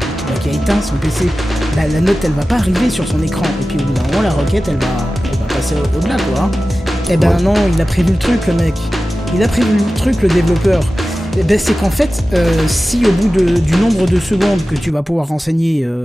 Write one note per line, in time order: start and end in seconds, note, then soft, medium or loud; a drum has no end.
0.00 0.86 E2 loud
0.00 1.69 A3 medium
0.00 1.69 E4 medium
0.00 1.69 C5 medium
0.00 1.69 E5 medium
0.00 snare loud
0.00 closed hi-hat medium
0.00 closed hi-hat loud
0.10 snare soft
0.10 shaker soft
0.19 snare loud
0.19 closed hi-hat medium
0.19 shaker medium
0.27 snare loud
0.27 snare soft
0.27 closed hi-hat medium
0.36 kick loud
0.36 snare loud
0.36 closed hi-hat medium
0.44 snare medium
0.44 shaker soft
0.53 closed hi-hat medium
0.53 shaker medium
0.62 snare soft
0.70 snare loud
0.70 closed hi-hat loud
0.70 closed hi-hat medium
0.79 shaker soft
0.87 1.72 A1 medium
0.87 closed hi-hat medium
0.87 open hi-hat medium
0.87 shaker medium
0.96 kick medium
0.96 snare medium
1.05 snare medium
1.05 closed hi-hat medium
1.05 closed hi-hat loud
1.13 snare soft
1.13 shaker soft
1.16 snare medium
1.22 kick loud
1.22 closed hi-hat medium
1.22 shaker medium
1.27 snare medium
1.39 snare loud
1.39 closed hi-hat medium
1.39 closed hi-hat loud
1.47 snare loud
1.47 closed hi-hat soft
1.47 shaker soft
1.56 snare loud
1.56 closed hi-hat medium
1.56 shaker medium
1.62 snare loud
1.73 2.23 E1 medium
1.73 7.18 G3 medium
1.73 7.18 E4 medium
1.73 7.18 B4 medium
1.73 9.92 E5 medium
1.73 kick loud
1.73 closed hi-hat medium
1.73 crash medium
1.82 snare soft
1.82 shaker soft
1.90 closed hi-hat medium
1.90 shaker medium
1.99 kick medium
2.07 snare loud
2.07 closed hi-hat medium
2.07 closed hi-hat loud
2.16 shaker soft
2.25 2.75 E1 loud
2.25 closed hi-hat medium
2.25 shaker medium
2.42 kick loud
2.42 closed hi-hat medium
2.50 snare medium
2.50 closed hi-hat soft
2.50 shaker soft
2.59 kick loud
2.59 closed hi-hat medium
2.59 shaker medium
2.76 3.71 E1 medium
2.76 snare loud
2.76 closed hi-hat medium
2.85 snare soft
2.85 shaker soft
2.93 closed hi-hat medium
2.93 open hi-hat medium
2.93 shaker medium
3.02 snare medium
3.10 kick loud
3.10 closed hi-hat medium
3.19 snare medium
3.19 shaker soft
3.27 closed hi-hat medium
3.27 shaker medium
3.36 snare soft
3.44 snare loud
3.44 closed hi-hat loud
3.44 closed hi-hat medium
3.53 shaker soft
3.62 closed hi-hat medium
3.62 open hi-hat medium
3.62 shaker medium
3.70 3.99 D#1 medium
3.70 snare medium
3.79 snare medium
3.79 closed hi-hat medium
3.87 snare soft
3.87 shaker soft
3.96 4.12 D1 medium
3.96 kick loud
3.96 snare medium
3.96 closed hi-hat medium
3.96 shaker medium
4.00 snare loud
4.00 closed hi-hat medium
4.05 snare loud
4.05 closed hi-hat medium
4.09 snare loud
4.09 closed hi-hat medium
4.13 4.46 B1 loud
4.13 snare loud
4.13 closed hi-hat medium
4.22 closed hi-hat soft
4.22 shaker soft
4.30 closed hi-hat medium
4.30 open hi-hat medium
4.30 shaker medium
4.39 snare medium
4.47 4.97 E1 medium
4.47 kick loud
4.47 closed hi-hat medium
4.56 snare soft
4.56 shaker soft
4.65 closed hi-hat medium
4.65 shaker medium
4.73 kick medium
4.82 snare loud
4.82 closed hi-hat medium
4.90 shaker soft
4.99 5.49 E1 medium
4.99 closed hi-hat medium
4.99 shaker medium
5.16 kick loud
5.16 closed hi-hat medium
5.24 snare medium
5.24 closed hi-hat soft
5.24 shaker soft
5.33 kick loud
5.33 closed hi-hat medium
5.33 shaker medium
5.50 5.83 B1 loud
5.50 snare loud
5.50 closed hi-hat medium
5.59 snare soft
5.59 shaker soft
5.67 closed hi-hat medium
5.67 open hi-hat medium
5.67 shaker medium
5.76 snare soft
5.84 6.00 B1 medium
5.84 kick loud
5.84 closed hi-hat medium
5.93 snare medium
5.93 shaker soft
6.02 6.17 B1 medium
6.02 closed hi-hat medium
6.02 shaker medium
6.10 snare soft
6.19 7.03 B1 loud
6.19 snare loud
6.19 closed hi-hat medium
6.19 closed hi-hat loud
6.27 shaker soft
6.36 snare loud
6.36 closed hi-hat medium
6.36 shaker medium
6.45 snare medium
6.53 snare loud
6.53 snare soft
6.53 closed hi-hat medium
6.62 snare medium
6.62 shaker soft
6.70 kick loud
6.70 closed hi-hat medium
6.70 shaker medium
6.87 snare loud
6.87 closed hi-hat medium
6.96 closed hi-hat soft
6.96 shaker soft
7.04 7.20 E1 loud
7.04 closed hi-hat medium
7.04 open hi-hat medium
7.04 shaker medium
7.22 7.72 A1 loud
7.22 12.66 A3 medium
7.22 12.66 E4 medium
7.22 12.66 C5 medium
7.22 kick loud
7.22 closed hi-hat medium
7.30 snare soft
7.30 shaker soft
7.39 closed hi-hat medium
7.39 shaker medium
7.47 kick medium
7.56 snare loud
7.56 closed hi-hat medium
7.65 shaker soft
7.73 8.23 A1 loud
7.73 closed hi-hat medium
7.73 shaker medium
7.90 kick loud
7.90 closed hi-hat medium
7.90 closed hi-hat loud
7.99 snare medium
7.99 closed hi-hat soft
7.99 shaker soft
8.07 kick loud
8.07 closed hi-hat medium
8.07 shaker medium
8.24 9.23 A1 loud
8.24 snare loud
8.24 closed hi-hat medium
8.33 snare soft
8.33 shaker soft
8.42 closed hi-hat medium
8.42 open hi-hat medium
8.42 shaker medium
8.50 snare soft
8.59 kick loud
8.59 closed hi-hat medium
8.67 snare medium
8.67 shaker soft
8.76 closed hi-hat medium
8.76 shaker medium
8.84 snare soft
8.93 snare loud
8.93 closed hi-hat medium
9.02 shaker soft
9.10 closed hi-hat medium
9.10 open hi-hat medium
9.10 shaker medium
9.19 9.45 G1 loud
9.19 snare medium
9.27 snare soft
9.27 closed hi-hat medium
9.36 snare soft
9.36 shaker soft
9.44 9.60 F1 loud
9.44 kick loud
9.44 snare medium
9.44 closed hi-hat medium
9.44 shaker medium
9.49 snare medium
9.49 closed hi-hat medium
9.53 snare medium
9.53 closed hi-hat medium
9.57 snare medium
9.57 closed hi-hat medium
9.62 9.95 E2 loud
9.62 snare loud
9.62 closed hi-hat medium
9.70 closed hi-hat soft
9.70 shaker soft
9.79 closed hi-hat medium
9.79 open hi-hat medium
9.79 shaker medium
9.87 snare soft
9.96 10.46 A1 medium
9.96 12.67 D#5 medium
9.96 kick loud
9.96 closed hi-hat medium
10.04 snare soft
10.04 shaker soft
10.13 closed hi-hat medium
10.13 shaker medium
10.22 kick medium
10.30 snare loud
10.30 closed hi-hat loud
10.30 closed hi-hat medium
10.39 shaker soft
10.47 10.97 A1 medium
10.47 snare loud
10.47 closed hi-hat medium
10.47 shaker medium
10.56 snare loud
10.56 closed hi-hat medium
10.64 kick loud
10.64 closed hi-hat loud
10.64 closed hi-hat medium
10.73 snare medium
10.73 closed hi-hat soft
10.73 shaker soft
10.82 kick loud
10.82 closed hi-hat medium
10.82 shaker medium
10.90 snare soft
10.99 11.59 E2 loud
10.99 snare loud
10.99 closed hi-hat loud
10.99 closed hi-hat medium
11.07 closed hi-hat medium
11.07 shaker soft
11.16 snare soft
11.16 open hi-hat medium
11.16 shaker medium
11.25 closed hi-hat medium
11.33 kick loud
11.33 closed hi-hat loud
11.33 closed hi-hat medium
11.42 snare medium
11.42 shaker soft
11.50 closed hi-hat medium
11.50 shaker medium
11.59 11.83 D#2 loud
11.59 snare soft
11.67 snare loud
11.67 closed hi-hat loud
11.67 closed hi-hat medium
11.76 shaker soft
11.84 12.69 A1 loud
11.84 closed hi-hat medium
11.84 shaker medium
11.93 kick medium
12.02 snare soft
12.02 closed hi-hat loud
12.02 closed hi-hat medium
12.10 shaker soft
12.19 kick loud
12.19 closed hi-hat medium
12.19 shaker medium
12.27 closed hi-hat soft
12.36 snare medium
12.36 snare loud
12.36 closed hi-hat medium
12.44 snare loud
12.44 closed hi-hat medium
12.44 shaker soft
12.47 snare medium
12.53 closed hi-hat medium
12.53 open hi-hat medium
12.53 shaker medium
12.59 snare loud
12.70 13.20 E1 medium
12.70 kick loud
12.70 closed hi-hat medium
12.70 closed hi-hat loud
12.70 crash loud
12.79 snare soft
12.79 closed hi-hat soft
12.79 shaker soft
12.87 closed hi-hat medium
12.87 shaker medium
12.96 closed hi-hat soft
13.04 snare loud
13.04 closed hi-hat loud
13.04 closed hi-hat medium
13.13 shaker soft
13.22 13.72 E1 medium
13.22 closed hi-hat medium
13.22 shaker medium
13.39 closed hi-hat medium
13.47 snare medium
13.47 closed hi-hat soft
13.47 shaker soft
13.56 kick loud
13.56 closed hi-hat medium
13.56 shaker medium
13.65 closed hi-hat soft
13.73 14.90 E1 medium
13.73 snare loud
13.73 closed hi-hat medium
13.73 closed hi-hat loud
13.82 snare soft
13.82 shaker soft
13.90 closed hi-hat medium
13.90 open hi-hat medium
13.90 shaker medium
13.99 snare soft
14.07 kick loud
14.07 closed hi-hat medium
14.16 snare medium
14.16 snare soft
14.16 closed hi-hat soft
14.16 shaker soft
14.25 closed hi-hat medium
14.25 shaker medium
14.33 snare soft
14.33 closed hi-hat soft
14.42 snare loud
14.42 closed hi-hat medium
14.42 closed hi-hat loud
14.50 shaker soft
14.59 closed hi-hat medium
14.59 open hi-hat medium
14.59 shaker medium
14.67 snare medium
14.76 snare soft
14.76 closed hi-hat medium
14.85 snare medium
14.85 shaker soft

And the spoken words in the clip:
qui, bah, qui a éteint son PC, bah, la note, elle va pas arriver sur son écran. Et puis, au bout d'un moment, la requête, elle va, elle va passer au- au-delà, quoi. hein. Eh ben Ouais. non, il a prévu le truc, le mec. Il a prévu le truc, le développeur. Eh ben, c'est qu'en fait, euh, si au bout de, du nombre de secondes que tu vas pouvoir renseigner